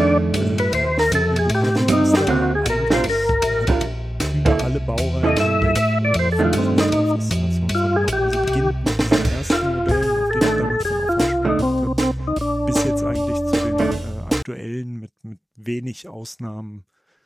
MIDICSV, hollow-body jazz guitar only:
0, 0, Header, 1, 2, 480
1, 0, Start_track
1, 0, Tempo, 388098
1, 1856, Time_signature, 4, 2, 24, 8
1, 17841, End_track
2, 0, Start_track
2, 0, Title_t, "Hollow-body jazz guitar"
2, 0, Program_c, 0, 26
2, 0, Note_on_c, 0, 51, 67
2, 0, Note_on_c, 0, 57, 71
2, 0, Note_on_c, 0, 62, 66
2, 668, Note_off_c, 0, 51, 0
2, 673, Note_off_c, 0, 57, 0
2, 677, Note_off_c, 0, 62, 0
2, 2331, Note_on_c, 0, 55, 58
2, 2345, Note_on_c, 0, 60, 65
2, 2345, Note_on_c, 0, 63, 64
2, 2611, Note_off_c, 0, 55, 0
2, 2618, Note_off_c, 0, 60, 0
2, 2618, Note_off_c, 0, 63, 0
2, 2813, Note_on_c, 0, 50, 52
2, 2823, Note_on_c, 0, 58, 67
2, 2827, Note_on_c, 0, 60, 64
2, 2827, Note_on_c, 0, 66, 66
2, 3092, Note_off_c, 0, 50, 0
2, 3096, Note_off_c, 0, 58, 0
2, 3098, Note_off_c, 0, 60, 0
2, 3098, Note_off_c, 0, 66, 0
2, 3593, Note_on_c, 0, 55, 68
2, 3603, Note_on_c, 0, 62, 71
2, 3609, Note_on_c, 0, 65, 67
2, 3610, Note_on_c, 0, 70, 72
2, 3751, Note_off_c, 0, 55, 0
2, 3756, Note_off_c, 0, 62, 0
2, 3759, Note_off_c, 0, 65, 0
2, 3760, Note_off_c, 0, 70, 0
2, 4557, Note_on_c, 0, 55, 52
2, 4562, Note_on_c, 0, 62, 54
2, 4573, Note_on_c, 0, 65, 57
2, 4573, Note_on_c, 0, 70, 62
2, 4712, Note_off_c, 0, 55, 0
2, 4715, Note_off_c, 0, 62, 0
2, 4720, Note_off_c, 0, 65, 0
2, 4720, Note_off_c, 0, 70, 0
2, 5506, Note_on_c, 0, 58, 68
2, 5516, Note_on_c, 0, 64, 74
2, 5519, Note_on_c, 0, 69, 75
2, 5666, Note_off_c, 0, 58, 0
2, 5671, Note_off_c, 0, 64, 0
2, 5672, Note_off_c, 0, 69, 0
2, 6470, Note_on_c, 0, 58, 65
2, 6476, Note_on_c, 0, 64, 73
2, 6484, Note_on_c, 0, 69, 73
2, 7088, Note_off_c, 0, 58, 0
2, 7091, Note_off_c, 0, 64, 0
2, 7096, Note_off_c, 0, 69, 0
2, 7904, Note_on_c, 0, 51, 79
2, 7913, Note_on_c, 0, 57, 79
2, 7919, Note_on_c, 0, 62, 77
2, 8524, Note_off_c, 0, 51, 0
2, 8528, Note_off_c, 0, 57, 0
2, 8531, Note_off_c, 0, 62, 0
2, 11269, Note_on_c, 0, 51, 83
2, 11272, Note_on_c, 0, 57, 86
2, 11283, Note_on_c, 0, 62, 78
2, 11423, Note_off_c, 0, 51, 0
2, 11424, Note_off_c, 0, 57, 0
2, 11430, Note_off_c, 0, 62, 0
2, 12876, Note_on_c, 0, 51, 58
2, 12885, Note_on_c, 0, 57, 63
2, 12893, Note_on_c, 0, 62, 66
2, 13158, Note_off_c, 0, 51, 0
2, 13162, Note_off_c, 0, 57, 0
2, 13166, Note_off_c, 0, 62, 0
2, 14158, Note_on_c, 0, 51, 54
2, 14162, Note_on_c, 0, 57, 70
2, 14167, Note_on_c, 0, 62, 64
2, 14311, Note_off_c, 0, 51, 0
2, 14313, Note_off_c, 0, 57, 0
2, 14316, Note_off_c, 0, 62, 0
2, 17058, Note_on_c, 0, 51, 65
2, 17066, Note_on_c, 0, 57, 77
2, 17073, Note_on_c, 0, 62, 74
2, 17208, Note_off_c, 0, 51, 0
2, 17212, Note_off_c, 0, 57, 0
2, 17215, Note_off_c, 0, 62, 0
2, 17841, End_track
0, 0, End_of_file